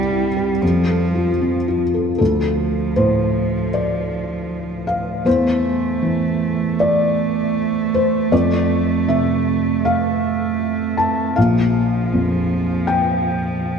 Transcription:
Already playing: C2 G3 C4 E4 G4
0.10 E4
0.37 G4
0.62 F2 F3
0.88 A4
1.15 F4
1.41 C4
1.68 F4
1.94 A4
2.18 D2 F3 A4
2.96 A2 C5
3.74 D5
4.87 F5
5.25 E2 A3 C5
6.02 E3
6.80 D5
7.94 C5
8.32 F2 D5
9.08 C3 E5
9.85 F5
10.97 A5
11.36 A#1 F3 F5
12.13 F2
12.87 G5

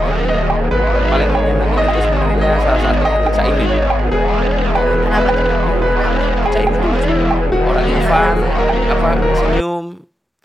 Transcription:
Already playing: D#1 D#3 F#3 A#3 G#4 D#5
0.29 D#5
0.50 low woodblock
0.71 G#1 D#3 G#3 B3 B4
1.35 C#5, low woodblock
1.77 D#5
1.88 low woodblock
2.41 D#5
3.05 D#5, low woodblock
3.26 low woodblock
3.69 C#5
3.90 low woodblock
4.12 E1 E3 G#3 G#4
4.75 B4, low woodblock
5.18 B4
5.29 low woodblock
5.82 B4
6.46 G#4, low woodblock
6.67 low woodblock
7.09 E4
7.31 low woodblock
7.52 D#1 D#3 F#3 A#3 F#4
8.16 G#4, low woodblock
8.58 A#4
8.69 low woodblock
9.22 A#4

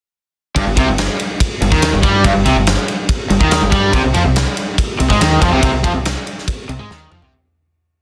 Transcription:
0.56 G1 G2, kick, ride
0.66 G1 G2
0.77 C2 C3, kick, ride
0.87 G1 G2
0.98 snare, ride
1.19 ride
1.40 kick, ride
1.61 G1 G2, ride
1.71 D#2 D#3, kick, snare
1.82 snare, ride
1.93 G1 G2
2.02 G2 G3, kick, ride
2.23 G1 G2, kick, ride
2.34 G1 G2
2.45 C2 C3, ride
2.55 G1 G2
2.67 snare, ride
2.88 ride
3.09 kick, ride
3.30 G1 G2, ride
3.40 D#2 D#3, kick
3.51 snare, ride
3.61 G1 G2
3.71 G2 G3, kick, ride
3.91 C2 C3, kick, ride
4.04 C2 C3
4.14 F2 F3, ride
4.24 C2 C3
4.36 snare, ride
4.57 ride
4.78 kick, ride
4.99 C2 C3, ride
5.09 G#2 G#3, kick, snare
5.20 D#2 D#3, snare, ride
5.41 F2 F3, kick, ride
5.51 C2 C3
5.62 C2 C3, kick, ride
5.72 C2 C3
5.83 F2 F3, kick, ride
5.94 C2 C3
6.05 snare, ride
6.27 ride
6.38 snare
6.48 kick, ride
6.69 C2 C3, ride
6.79 G#2 G#3
6.90 D#2 D#3, snare
7.12 F2 F3, mid tom
7.22 C2 C3, floor tom

